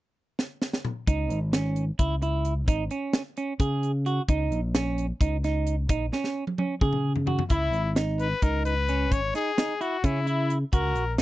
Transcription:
0.39 snare
0.62 snare
0.73 snare
0.85 mid tom
1.07 C#2 D#4, kick, closed hi-hat
1.30 G#1, closed hi-hat
1.53 C#4, snare, closed hi-hat
1.76 closed hi-hat
1.99 C#2 E4, kick, closed hi-hat
2.22 E4, closed hi-hat
2.45 closed hi-hat
2.68 G#1 D#4, kick, closed hi-hat
2.91 C#4, closed hi-hat
3.13 snare, closed hi-hat
3.37 C#4, closed hi-hat
3.60 C#3 G#4, kick, closed hi-hat
3.83 closed hi-hat
4.06 F#4, closed hi-hat
4.28 C#2 D#4, kick, closed hi-hat
4.52 A#1, closed hi-hat
4.75 C#4, snare, closed hi-hat
4.98 closed hi-hat
5.21 C#2 D#4, kick, closed hi-hat
5.44 D#4, snare, closed hi-hat
5.67 closed hi-hat
5.89 A#1 D#4, kick, closed hi-hat
6.13 C#4, snare
6.24 snare
6.47 high tom
6.58 C#4, high tom
6.81 C#3 G#4, kick, mid tom
6.93 mid tom
7.16 floor tom
7.27 F#4, floor tom
7.39 floor tom
7.50 C#2 E4, kick, closed hi-hat
7.73 G#1, closed hi-hat
7.96 D#4, snare, closed hi-hat
8.19 B4, closed hi-hat
8.42 C#2 D#4 A#4, kick, closed hi-hat
8.65 B4, closed hi-hat
8.89 C#4, closed hi-hat
9.12 G#1 C#5, kick, closed hi-hat
9.35 D#4 G#4, closed hi-hat
9.58 D#4, snare, closed hi-hat
9.81 E4 F#4, closed hi-hat
10.04 C#3 C#4 E4, kick, closed hi-hat
10.27 E4, closed hi-hat
10.50 closed hi-hat
10.73 C#2 F#4 A#4, kick, closed hi-hat
10.96 A#1, closed hi-hat

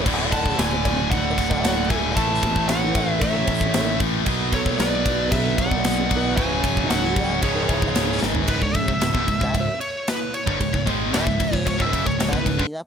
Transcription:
0.05 D1 D2 A2 D3, kick, crash
0.32 F#5 A5, kick, ride
0.46 kick
0.59 D1 D5 G#5, snare, ride
0.85 D1, kick, ride
1.11 D1 D5 F#5, kick, ride
1.38 D1, kick, ride
1.51 kick
1.64 D1, snare, ride
1.90 D1 D2 A2 D3 E5 G#5, kick, ride
2.15 A1 A2 E3 A3 E5 A5, kick, ride
2.43 A1, kick, ride
2.56 kick
2.69 A1 C#5 F#5, snare, ride
2.95 A1, kick, ride
3.12 E5
3.21 A1 C#5 E5, kick, ride
3.47 A1, kick, ride
3.61 kick
3.74 A1, snare, ride
4.00 A1 A2 E3 A3, kick, ride
4.26 B1 B2 F#3 B3, kick, ride
4.52 A4 C#5, kick, ride
4.66 kick
4.79 B1 B4 D5, snare, ride
5.06 B1, kick, ride
5.32 B1 B4 E5, kick, ride
5.58 B1 D5 F#5, kick, ride
5.71 kick
5.84 B1, snare, ride
6.09 B1 B2 F#3 B3, kick, ride
6.36 C#1 F#2 C#3 F#3 G#5, kick, ride
6.40 C#5
6.64 C#1, kick, ride
6.77 kick
6.90 C#1 C#5 F#5, snare, ride
7.16 C#1, kick, ride
7.42 C#1 C#2 G#2 C#3 G#4 C#5, kick, ride
7.69 C#1, kick, ride
7.82 kick
7.95 C#1, snare, ride
8.23 G#1, snare
8.35 floor tom
8.48 C#1 C#2 G#2 B4, kick, ride
8.62 C#1 C#2 G#2 C#5, kick
8.74 C#1 C#2 G#2 E5, kick, ride
8.88 C#1 C#2 G#2, kick
9.00 C#1 C#2 G#2, snare, ride
9.13 D1 D2 A2, kick
9.27 C#1 C#2 G#2, kick, ride
9.40 C#1 C#2 G#2, kick
9.54 C#1 C#2 G#2, kick, ride
9.81 C#5, ride
10.08 B4, snare, ride
10.34 C#5, ride
10.47 G1 G2 D3, kick
10.60 C#1 C#2 G#2, kick, ride
10.73 C#1 C#2 G#2, kick
10.86 G#1 G#2 D#3 G#3, kick, ride
11.13 D1 D2 A2 E5, snare, ride
11.27 C#1 C#2 G#2, kick
11.39 C#1 C#2 G#2, kick, ride
11.53 C#1 C#2 G#2, kick
11.65 C#1 C#2 G#2 C#5, kick, ride
11.78 C#1 C#2 G#2 E5, kick
11.92 F#1 F#2 C#3, kick, ride
12.06 C#1 C#2 G#2 C#5, kick
12.20 C#1 C#2 G#2, snare, ride
12.33 C#1 C#2 G#2 B4, kick
12.46 C#1 C#2 G#2, kick, ride
12.59 G1 G2 D3, kick

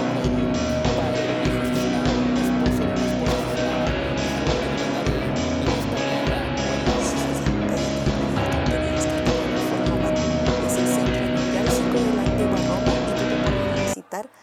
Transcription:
Already playing: B2 D#3 F#3 B3 C#4 D#4
0.24 G#1, kick
0.38 D#3 F#3 C#4 D#4
0.53 D#2 D#3 F#3 C#4 D#4, closed hi-hat
0.85 F#1 D#3 F#3 C#4 D#4, kick, snare
1.14 B2 F#3 B3 D#4, muted clean electric guitar stroke, closed hi-hat
1.18 B2
1.29 D#3 F#3 C#4 D#4
1.45 B1 B2 F#3 B3 D#4, kick
1.60 muted clean electric guitar stroke
1.74 B1 D#3 F#3 C#4 D#4, closed hi-hat
2.05 B1, kick, snare
2.20 D#3 F#3 C#4 D#4
2.35 B1 D#3 F#3 C#4 D#4, closed hi-hat
2.66 F#2, kick
2.81 D#3 F#3 C#4 D#4
2.95 B1 D#3 F#3 C#4 D#4, closed hi-hat
3.24 B1 D#3 F#3 C#4 D#4, kick, snare
3.56 B1 B2 F#3 B3 D#4, muted clean electric guitar stroke, closed hi-hat
3.71 D#3 F#3 C#4 D#4
3.85 C#2 C#3 E3 G#3 C#4, kick
4.02 muted clean electric guitar stroke
4.16 C#2 C#3 G#3 B3 E4, closed hi-hat
4.47 C#2, kick, snare
4.61 C#3 G#3 B3 E4
4.76 C#3 G#3 B3 E4, closed hi-hat
5.07 B1, kick
5.21 C#3 G#3 B3 E4
5.36 E2 C#3 G#3 B3 E4, closed hi-hat
5.66 G#1 C#3 G#3 B3 E4, kick, snare
5.95 C#3 E3 G#3 C#4, muted clean electric guitar stroke, closed hi-hat
6.11 C#3 G#3 B3 E4
6.25 C#2 C#3 E3 G#3 C#4, kick
6.43 muted clean electric guitar stroke
6.57 C#2 C#3 G#3 B3 E4, closed hi-hat
6.86 C#2, kick, snare
7.01 C#3 G#3 B3 E4
7.16 C#2 C#3 G#3 B3 E4, closed hi-hat
7.46 G#2, kick
7.61 C#3 G#3 B3 E4
7.76 C#2 C#3 G#3 B3 E4, closed hi-hat
8.06 C#2 C#3 G#3 B3 E4, kick, snare
8.36 C#2 C#3 E3 G#3 C#4, muted clean electric guitar stroke, mid tom
8.51 C#3 G#3 B3 E4, floor tom
8.66 B1 B2 F#3 B3 D#4, kick
8.82 muted clean electric guitar stroke
8.96 B1 D#3 F#3 C#4 D#4, closed hi-hat
9.26 B1, kick, snare
9.41 D#3 F#3 C#4 D#4
9.55 B2 D#3 F#3 C#4 D#4, closed hi-hat
9.86 G#1, kick
10.00 D#3 F#3 C#4 D#4
10.15 D#2 D#3 F#3 C#4 D#4, closed hi-hat
10.44 F#1 D#3 F#3 C#4 D#4, kick, snare
10.75 B2 F#3 B3 D#4, muted clean electric guitar stroke, closed hi-hat
10.80 B2
10.91 D#3 F#3 C#4 D#4
11.06 B1 B2 F#3 B3 D#4, kick
11.20 muted clean electric guitar stroke
11.35 B1 D#3 F#3 C#4 D#4, closed hi-hat
11.66 B1, kick, snare
11.80 D#3 F#3 C#4 D#4
11.95 B1 D#3 F#3 C#4 D#4, closed hi-hat
12.26 F#2, kick
12.39 D#3 F#3 C#4 D#4
12.54 B1 D#3 F#3 C#4 D#4, closed hi-hat
12.84 B1 D#3 F#3 C#4 D#4, kick, snare
13.15 B1 B2 F#3 B3 D#4, muted clean electric guitar stroke, closed hi-hat
13.31 D#3 F#3 C#4 D#4
13.45 G1 G2 D3 G3 B3 D4, kick
13.62 muted clean electric guitar stroke
13.76 G1 D3 G3 B3 D4, closed hi-hat

